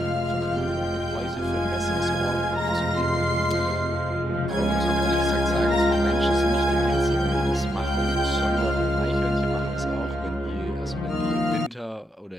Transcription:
Already playing: F1 F2 F3 G#3 F4 C5 F5 F6
0.00 F3
0.18 G#3
0.39 F3
0.57 C3 G5 G6
0.78 F3
0.96 G#3
1.16 F3
1.34 F1 C3 G#3 F4 G#5 G#6
1.38 F2 G#3 F5 G#5
1.55 F3
1.75 G#3
1.96 F3
2.15 C3
2.35 F3
2.55 G#3 A#5 A#6
2.75 F3
2.95 C3 C6 C7
3.15 F3
3.34 G#3
3.52 F3
3.72 C3
3.91 F3
4.11 G#3
4.30 C#3 F3
4.38 F3
4.43 F4
4.48 C#3 F4 C#5
4.52 C#2 G#3 F5 G#5 G#6
4.70 F3
4.88 C#3
5.08 F3
5.29 C#3
5.49 F3
5.69 C#3 A#5 A#6
5.89 F3 G5
5.93 G6
6.10 C#3 G#5 G#6
6.30 F3
6.50 C#3
6.71 F3
6.92 C#3 G5 G6
7.12 F3
7.33 C#3 G#5 G#6
7.53 F3 F5 F6
7.74 C#2 C#3 G#3 F4 F5 G5 G6
7.96 F3
8.17 C#3
8.38 F3
8.57 C#3 F5 F6
8.79 F3
8.99 C#3
9.21 F3
9.43 C#3
9.63 F3
9.85 C#3
10.05 F3
10.27 C#3
10.48 F3
10.68 C#3
10.89 D#3 F3
10.96 F3
11.01 F4
11.05 F5
11.09 D#2 D#3 A#3 D#4 F4 D#5 F5 F6
11.30 F3 D#4
11.50 D#3 F4

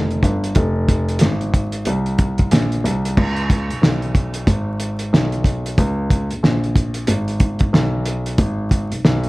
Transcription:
Already playing: F1
0.11 closed hi-hat
0.23 G1, kick, closed hi-hat
0.44 closed hi-hat
0.55 F1, kick, closed hi-hat
0.89 kick, closed hi-hat
1.09 closed hi-hat
1.19 G#1, snare, closed hi-hat
1.41 closed hi-hat
1.54 kick, closed hi-hat
1.72 closed hi-hat
1.85 C2, closed hi-hat
2.06 closed hi-hat
2.19 kick, closed hi-hat
2.38 kick, closed hi-hat
2.51 A#1, snare, closed hi-hat
2.72 closed hi-hat
2.84 C2, closed hi-hat
3.05 closed hi-hat
3.17 C#2, kick, crash
3.36 closed hi-hat
3.50 kick, closed hi-hat
3.69 B1, closed hi-hat
3.82 B1, snare
4.02 closed hi-hat
4.15 kick, closed hi-hat
4.34 closed hi-hat
4.47 G#1, kick, closed hi-hat
4.80 closed hi-hat
4.99 closed hi-hat
5.13 B1, snare
5.32 closed hi-hat
5.44 kick, closed hi-hat
5.66 closed hi-hat
5.78 C#2, kick, closed hi-hat
6.10 kick, closed hi-hat
6.31 A#1, closed hi-hat
6.43 A#1, snare
6.64 closed hi-hat
6.76 kick, closed hi-hat
6.94 closed hi-hat
7.07 G#1, closed hi-hat
7.28 closed hi-hat
7.40 kick, closed hi-hat
7.59 kick, closed hi-hat
7.73 B1, snare
8.06 closed hi-hat
8.26 closed hi-hat
8.38 G#1, kick, closed hi-hat
8.71 kick, closed hi-hat
8.91 B1, closed hi-hat
9.05 B1, snare
9.24 closed hi-hat

